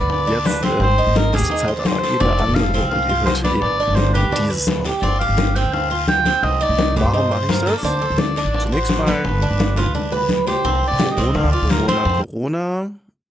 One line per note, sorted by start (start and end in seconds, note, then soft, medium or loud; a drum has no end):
0.00 0.68 D2 medium
0.00 0.26 B3 medium
0.00 0.10 D5 medium
0.09 0.48 D5 loud
0.09 high bongo medium
0.09 high conga soft
0.09 long guiro medium
0.27 0.61 D4 medium
0.27 high conga soft
0.44 0.63 B4 medium
0.44 high bongo medium
0.44 low bongo medium
0.44 high conga medium
0.44 short guiro medium
0.62 0.97 C4 medium
0.62 0.80 C5 medium
0.62 high conga medium
0.62 short guiro medium
0.79 1.05 G#1 loud
0.79 1.14 C5 loud
0.79 high bongo medium
0.79 high conga soft
0.79 long guiro medium
0.98 1.32 D#4 medium
0.98 high bongo soft
0.98 high conga soft
1.07 1.40 G#1 medium
1.15 1.36 A#4 medium
1.15 high bongo medium
1.15 high conga medium
1.15 short guiro medium
1.33 1.50 G4 medium
1.33 1.69 G#4 loud
1.33 high bongo soft
1.33 high conga soft
1.33 low conga medium
1.33 short guiro medium
1.41 2.08 D#2 medium
1.50 1.68 D#4 medium
1.50 high bongo medium
1.50 high conga soft
1.50 long guiro medium
1.68 2.02 C5 medium
1.68 high conga soft
1.79 1.88 D5 medium
1.85 2.22 C5 loud
1.85 high bongo medium
1.85 low bongo medium
1.85 high conga medium
1.85 short guiro medium
2.03 2.21 A4 medium
2.03 high bongo soft
2.03 high conga soft
2.03 short guiro medium
2.20 2.46 F1 loud
2.20 2.38 C4 medium
2.20 2.56 D5 loud
2.20 high bongo medium
2.20 high conga soft
2.20 long guiro medium
2.39 2.73 A4 medium
2.39 high conga soft
2.47 2.81 F1 loud
2.55 2.90 F5 loud
2.55 high bongo medium
2.55 high conga medium
2.55 short guiro medium
2.74 3.08 C4 medium
2.74 high conga soft
2.74 short guiro medium
2.83 3.50 C2 medium
2.90 3.23 F5 loud
2.90 high bongo medium
2.90 high conga soft
2.90 long guiro medium
3.09 3.43 F4 medium
3.09 high conga soft
3.25 3.34 C5 loud
3.25 high bongo medium
3.25 low bongo medium
3.25 high conga medium
3.25 short guiro medium
3.44 3.79 B3 medium
3.44 3.52 D5 medium
3.44 high conga medium
3.44 short guiro medium
3.61 3.87 G1 medium
3.61 3.97 D5 loud
3.61 high bongo medium
3.61 high conga soft
3.61 long guiro medium
3.80 4.14 D4 medium
3.80 high bongo soft
3.80 high conga soft
3.88 4.21 G1 loud
3.95 4.13 C5 loud
3.95 high bongo medium
3.95 high conga medium
3.95 short guiro medium
4.14 4.32 G4 medium
4.14 4.47 B4 medium
4.14 high bongo soft
4.14 high conga soft
4.14 low conga medium
4.14 short guiro medium
4.23 4.90 D2 medium
4.31 4.49 D4 medium
4.31 high bongo medium
4.31 high conga soft
4.31 low conga medium
4.31 long guiro medium
4.49 4.84 B4 medium
4.49 high conga soft
4.67 high bongo medium
4.67 low bongo medium
4.67 high conga medium
4.67 short guiro medium
4.85 5.02 G4 medium
4.85 high bongo soft
4.85 high conga soft
4.85 short guiro medium
5.02 5.27 G1 medium
5.02 5.20 C4 medium
5.02 5.18 D5 loud
5.02 high bongo medium
5.02 high conga soft
5.02 long guiro medium
5.19 5.55 G4 medium
5.19 5.57 F5 loud
5.19 high conga soft
5.29 5.62 G1 medium
5.37 high bongo medium
5.37 high conga medium
5.37 short guiro medium
5.55 5.90 C4 medium
5.55 5.72 G5 loud
5.55 high conga soft
5.55 short guiro medium
5.64 6.31 D2 medium
5.72 6.06 F5 loud
5.72 high bongo medium
5.72 high conga soft
5.72 long guiro medium
5.90 6.25 F4 medium
5.90 high conga soft
6.08 6.45 G5 loud
6.08 high bongo medium
6.08 low bongo medium
6.08 high conga medium
6.08 short guiro medium
6.25 6.60 C4 medium
6.25 high conga medium
6.25 short guiro medium
6.43 6.68 C2 medium
6.43 6.63 D#5 loud
6.43 high bongo medium
6.43 high conga soft
6.43 long guiro medium
6.61 6.95 D#4 medium
6.61 6.96 D5 loud
6.61 high bongo soft
6.61 high conga soft
6.69 7.03 C2 medium
6.78 high bongo medium
6.78 high conga medium
6.78 short guiro medium
6.96 7.13 G4 medium
6.96 7.52 C5 medium
6.96 high bongo soft
6.96 high conga soft
6.96 low conga medium
6.96 short guiro medium
7.04 7.71 G2 medium
7.14 7.31 D#4 medium
7.14 high bongo medium
7.14 high conga soft
7.14 long guiro medium
7.31 7.65 C5 medium
7.31 high conga soft
7.49 7.77 A#4 medium
7.49 high bongo medium
7.49 low bongo medium
7.49 high conga medium
7.49 short guiro medium
7.66 7.84 A4 medium
7.66 high bongo soft
7.66 high conga soft
7.66 short guiro medium
7.78 7.85 D5 medium
7.83 8.08 D2 loud
7.83 8.01 D4 medium
7.83 8.20 C5 loud
7.83 high bongo medium
7.83 high conga soft
7.83 long guiro medium
8.02 8.36 A4 medium
8.02 high conga soft
8.10 8.44 D2 medium
8.18 8.54 D5 medium
8.18 high bongo medium
8.18 high conga medium
8.18 short guiro medium
8.36 8.71 D4 medium
8.36 high conga soft
8.36 short guiro medium
8.45 9.12 A1 medium
8.54 8.63 D5 medium
8.54 high bongo medium
8.54 high conga soft
8.54 long guiro medium
8.72 9.06 F#4 medium
8.72 9.10 C5 medium
8.72 high conga soft
8.89 high bongo medium
8.89 low bongo medium
8.89 high conga medium
8.89 short guiro medium
9.06 9.41 B3 medium
9.06 10.31 B4 medium
9.06 high conga medium
9.06 short guiro medium
9.25 9.50 G1 loud
9.25 high bongo medium
9.25 high conga soft
9.25 long guiro medium
9.42 9.76 D4 medium
9.42 high bongo soft
9.42 high conga soft
9.51 9.84 G1 medium
9.59 high bongo medium
9.59 high conga loud
9.59 short guiro medium
9.76 9.94 F4 medium
9.76 high bongo soft
9.76 high conga soft
9.76 low conga loud
9.76 short guiro medium
9.86 10.53 D2 medium
9.94 10.12 D4 medium
9.94 high bongo medium
9.94 high conga soft
9.94 low conga medium
9.94 long guiro medium
10.12 10.46 B4 medium
10.12 low bongo loud
10.12 high conga soft
10.29 low bongo medium
10.29 high conga medium
10.29 short guiro medium
10.47 10.64 G4 medium
10.47 10.85 C5 loud
10.47 low bongo loud
10.47 high conga soft
10.47 short guiro medium
10.64 10.82 C2 medium
10.64 10.99 C4 medium
10.64 high bongo medium
10.64 high conga soft
10.64 long guiro medium
10.82 high bongo soft
10.82 high conga soft
10.87 11.10 D5 loud
10.91 11.08 C3 loud
10.99 11.17 G4 medium
10.99 high bongo medium
10.99 high conga medium
10.99 short guiro medium
11.11 11.38 D#5 medium
11.17 11.34 C2 medium
11.17 11.52 C4 medium
11.17 high bongo soft
11.17 high conga soft
11.17 short guiro medium
11.34 11.43 D2 loud
11.34 11.51 F5 loud
11.34 high bongo medium
11.34 high conga soft
11.34 long guiro medium
11.44 11.61 D2 medium
11.51 11.87 F4 medium
11.51 11.72 D5 medium
11.51 high conga soft
11.62 11.79 D2 medium
11.70 11.87 A#4 medium
11.70 high bongo medium
11.70 low bongo medium
11.70 high conga medium
11.70 short guiro medium
11.88 12.23 C4 loud
11.88 12.21 C5 loud
11.88 high bongo soft
11.88 high conga medium
11.88 short guiro medium
12.05 12.22 F2 loud
12.05 high bongo medium
12.05 high conga soft
12.05 long guiro medium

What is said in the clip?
Jetzt äh, ist die Zeit aber eh eine andere und ihr hört eben dieses Audio. Warum mache ich das? Zunächst mal Corona, Corona, Corona.